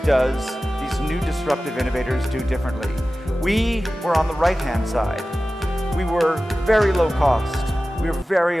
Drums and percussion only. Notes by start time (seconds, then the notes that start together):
0.04 kick, shaker
0.19 shaker
0.34 shaker
0.48 finger snap, cross-stick, shaker
0.62 kick, shaker
0.78 shaker
0.91 finger snap, cross-stick, shaker
1.07 shaker
1.22 kick, shaker
1.37 shaker
1.50 finger snap, cross-stick, shaker
1.66 shaker
1.80 finger snap, kick, cross-stick, shaker
1.96 shaker
2.10 shaker
2.24 finger snap, cross-stick, shaker
2.39 kick, shaker
2.54 shaker
2.69 shaker
2.83 finger snap, cross-stick, shaker
2.98 kick, shaker
3.14 shaker
3.28 shaker
3.43 shaker
3.57 kick, shaker
3.72 shaker
3.85 finger snap, cross-stick, shaker
4.02 shaker
4.15 finger snap, kick, cross-stick, shaker
4.31 shaker
4.45 clap, shaker
4.60 finger snap, cross-stick, shaker
4.75 kick, shaker
4.90 shaker
5.04 mid tom, shaker
5.18 finger snap, cross-stick, shaker
5.33 kick, shaker
5.49 shaker
5.62 finger snap, cross-stick, shaker
5.78 shaker
5.92 kick, shaker
6.08 shaker
6.21 finger snap, cross-stick, shaker
6.37 mid tom, shaker
6.50 finger snap, kick, cross-stick, shaker
6.66 shaker
6.80 clap, shaker
6.95 finger snap, cross-stick, shaker
7.10 kick, shaker
7.25 mid tom, shaker
7.39 shaker
7.54 finger snap, cross-stick, shaker
7.68 kick, shaker
7.84 shaker
7.98 shaker
8.13 shaker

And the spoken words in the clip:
does, these new disruptive innovators do differently. We were on the right hand side. We were very low cost. We were very